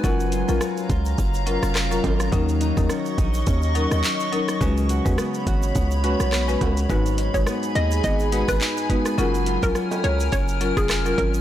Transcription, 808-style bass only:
X:1
M:4/4
L:1/16
Q:"Swing 16ths" 1/4=105
K:Abdor
V:1 name="808-style bass" clef=bass
G,,,3 B,,, z2 D,,2 G,,,3 F,,,3 A,,,2 | E,,3 E,, z2 B,,,2 E,,3 E,, z4 | D,,3 E,, z2 A,,,2 D,,3 C,,3 D,,2 | A,,,3 A,,, z2 E,,2 A,,,3 A,,, z4 |
G,,,3 B,,, z2 D,,2 G,,,3 F,,,3 A,,,2 |]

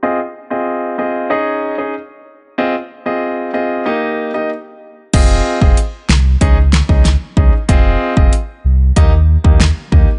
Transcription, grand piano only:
X:1
M:4/4
L:1/16
Q:1/4=94
K:Fm
V:1 name="Grand piano"
[CFAe] z2 [CFAe]3 [CFAe]2 [DEAe]3 [DEAe] z4 | [CFAe] z2 [CFAe]3 [CFAe]2 [B,EGe]3 [B,EGe] z4 | [CFAe]3 [CFAe] z4 [DEAe] z2 [DEAe] z2 [DEAe] z | [CFAe]3 [CFAe] z4 [B,EGe] z2 [B,EGe] z2 [B,EGe] z |]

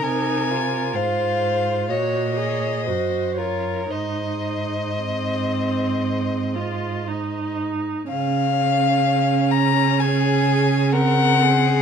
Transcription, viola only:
X:1
M:4/4
L:1/8
Q:1/4=63
K:Abmix
V:1 name="Viola"
E F3 G A G F | E2 C3 F E2 | D6 C2 |]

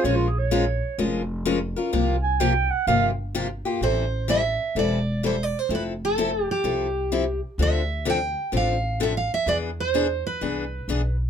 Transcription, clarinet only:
X:1
M:4/4
L:1/16
Q:"Swing" 1/4=127
K:Cphr
V:1 name="Clarinet"
d F A d6 z6 z | z2 a2 g2 _g2 f2 z6 | [K:Am] z16 | z16 |
z16 | z16 |]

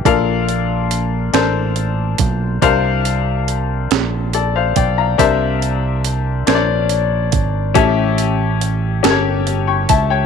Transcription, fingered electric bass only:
X:1
M:6/8
L:1/8
Q:3/8=47
K:Cmix
V:1 name="Fingered electric bass" clef=bass
B,,,3 A,,,2 =B,,, | C,,3 B,,,2 =B,,, | C,,3 B,,,2 _A,,, | A,,,3 G,,,2 ^C,, |]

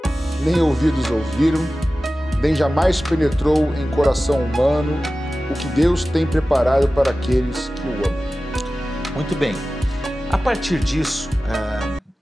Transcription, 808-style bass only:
X:1
M:4/4
L:1/16
Q:"Swing 16ths" 1/4=60
K:C#dor
V:1 name="808-style bass" clef=bass
C,,2 C,,4- C,, C,,2 E,,2 C,,2 C,,3 | C,,6- C,, E,,2 C,,2 C,,2 D,,,3 | D,,,2 D,,,4- D,,, D,,,2 D,,,2 C,,,2 A,,,3 |]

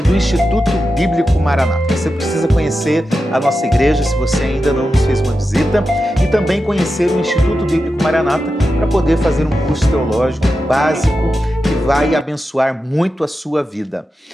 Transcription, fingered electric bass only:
X:1
M:4/4
L:1/8
Q:"Swing 16ths" 1/4=98
K:Ador
V:1 name="Fingered electric bass" clef=bass
A,,,4 E,,4 | A,,4 A,,,4 | G,,,4 D,,4 | D,,4 A,,,4 |
D,,4 A,,,4 |]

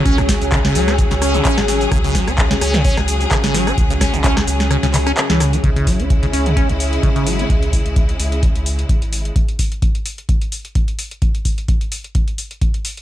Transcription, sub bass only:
X:1
M:4/4
L:1/16
Q:"Swing 16ths" 1/4=129
K:C#m
V:1 name="Sub bass" clef=bass
C,,3 C,,3 C,,3 C,,3 z G,,,3 | C,,3 C,,3 C,,3 C,,3 z G,,,3 | C,,3 C,,3 C,,3 C,,3 z C,,3 | C,,3 C,,3 C,,3 C,,3 z G,,,3 |
C,,3 C,,3 C,,3 C,,3 z G,,,3 | z16 | z16 |]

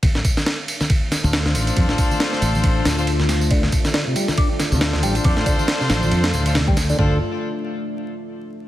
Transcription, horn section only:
X:1
M:4/4
L:1/16
Q:"Swing 16ths" 1/4=138
K:Dm
V:1 name="Horn section"
z8 z3 [DFAc]4- [DFAc]- | [DFAc]8- [DFAc]3 [DFAc] z4 | z8 z3 [DFAc]4- [DFAc]- | [DFAc]8- [DFAc]3 [DFAc] z4 |
[DFAc]2 z12 z2 |]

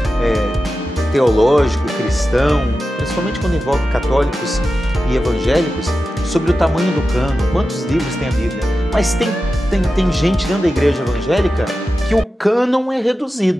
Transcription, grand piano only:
X:1
M:4/4
L:1/8
Q:"Swing 16ths" 1/4=98
K:Eblyd
V:1 name="Grand piano"
[CEFAe]3 [B,DEGd]2 [B,DEGA]2 z | [B,CEGc]3 z [B,DFAd] [B,DFAd]2 z | [CEF_A=Ae]3 [B,DEGd]2 [B,DEGd]2 z | [B,CEGc]3 z [B,DFAd] [B,DFfa]2 z |
[CEFAe]3 [B,DEGd]2 [B,DEGd]2 z |]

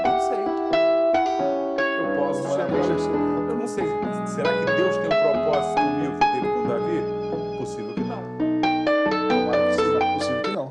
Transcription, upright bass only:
X:1
M:4/4
L:1/8
Q:"Swing" 1/4=91
K:Emix
V:1 name="Upright bass" clef=bass
z8 | E,,3 B,,, B,,,4 | E,,3 B,,, B,,,4 | B,,,3 F,, F,,4 |]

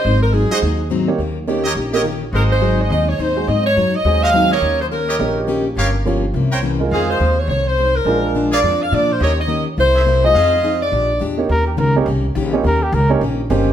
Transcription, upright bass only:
X:1
M:4/4
L:1/8
Q:"Swing" 1/4=210
K:Ebmix
V:1 name="Upright bass" clef=bass
A,,,3 z E,,4 | E,,4 B,,,4 | A,,,4 E,,2 E,,2 | A,,2 _G,,2 E,,4 |
E,,4 B,,,4 | G,,,4 C,,4 | F,,2 E,,2 C,,4 | B,,,4 F,,2 B,,2 |
E,,4 C,,4 | F,,4 B,,,2 _F,,2 | E,,2 D,,2 C,,2 B,,,2 | E,,2 D,,2 B,,,2 G,,,2 |]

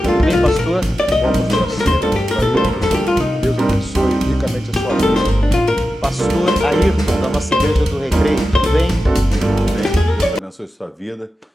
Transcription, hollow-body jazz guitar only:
X:1
M:4/4
L:1/8
Q:"Swing" 1/4=230
K:Gm
V:1 name="Hollow-body jazz guitar"
F E F A B z2 d | e3 c (3B A B c A | G B A c B A G F | E3 z4 z |
z4 G F A c | B D F B2 z3 | z c B2 z4 | z c B2 z4 |
z c A2 z4 | z3 G ^G B ^c z |]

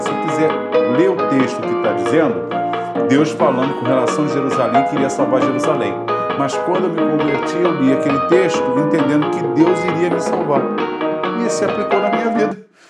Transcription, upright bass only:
X:1
M:4/4
L:1/16
Q:1/4=134
K:Ebm
V:1 name="Upright bass" clef=bass
A,,,3 A,,,6- A,,, A,,,6 | B,,,3 B,,,6- B,,, B,,,2 B,,,2 =D,,2 | E,,3 E,,4 E,, F,,4 F,,4 | B,,,3 B,,,4 F,, A,,,4 =D,,4 |
E,,3 E,,4 B,,, F,,4 F,,4 | B,,,3 B,,,4 F,, A,,,4 =D,,4 | E,,3 E,,4 B,,, F,,4 F,,4 |]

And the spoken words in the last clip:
Se eu quiser ler o texto que está dizendo, Deus falando com relação a Jerusalém, queria salvar Jerusalém. Mas quando eu me converti, eu li aquele texto entendendo que Deus iria me salvar. E isso se aplicou na minha vida.